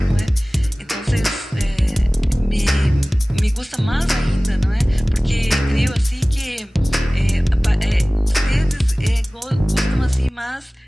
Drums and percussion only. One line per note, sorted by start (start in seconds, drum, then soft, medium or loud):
0.10 mid tom medium
0.19 closed hi-hat medium
0.28 kick loud
0.37 shaker medium
0.54 kick loud
0.54 closed hi-hat medium
0.54 mid tom medium
0.64 shaker soft
0.72 closed hi-hat soft
0.90 clap medium
0.90 closed hi-hat medium
1.07 kick medium
1.07 mid tom medium
1.17 shaker soft
1.25 clap loud
1.25 closed hi-hat medium
1.52 mid tom medium
1.61 closed hi-hat medium
1.79 kick loud
1.88 shaker soft
1.96 kick loud
1.96 closed hi-hat medium
2.14 closed hi-hat soft
2.23 kick medium
2.32 closed hi-hat medium
2.32 mid tom medium
2.59 shaker soft
2.67 clap loud
2.67 closed hi-hat medium
2.85 mid tom medium
3.03 closed hi-hat medium
3.12 kick loud
3.21 shaker medium
3.30 mid tom medium
3.38 kick loud
3.38 closed hi-hat medium
3.48 shaker soft
3.56 closed hi-hat soft
3.74 closed hi-hat medium
3.79 mid tom medium
4.01 shaker soft
4.10 clap loud
4.10 closed hi-hat medium
4.27 mid tom medium
4.45 closed hi-hat medium
4.63 kick loud
4.80 kick loud
4.80 closed hi-hat medium
4.80 mid tom medium
4.98 closed hi-hat soft
5.08 kick medium
5.16 closed hi-hat medium
5.25 mid tom medium
5.43 shaker soft
5.51 clap loud
5.51 closed hi-hat medium
5.79 mid tom medium
5.87 closed hi-hat medium
5.96 kick loud
6.05 shaker medium
6.22 kick loud
6.22 closed hi-hat medium
6.22 mid tom medium
6.32 shaker soft
6.37 closed hi-hat soft
6.37 shaker soft
6.43 shaker soft
6.58 closed hi-hat medium
6.76 kick medium
6.76 mid tom medium
6.85 shaker soft
6.93 clap loud
6.93 closed hi-hat medium
7.21 mid tom soft
7.29 closed hi-hat medium
7.47 kick loud
7.64 kick loud
7.64 closed hi-hat medium
7.82 closed hi-hat soft
7.92 kick medium
8.00 closed hi-hat medium
8.00 mid tom medium
8.27 shaker soft
8.36 clap loud
8.36 closed hi-hat medium
8.53 mid tom medium
8.71 closed hi-hat medium
8.80 kick loud
8.89 shaker medium
8.98 mid tom medium
9.06 kick loud
9.06 closed hi-hat medium
9.16 shaker soft
9.24 closed hi-hat soft
9.42 closed hi-hat medium
9.51 mid tom medium
9.69 shaker soft
9.77 clap loud
9.77 closed hi-hat medium
9.95 mid tom medium
10.13 closed hi-hat medium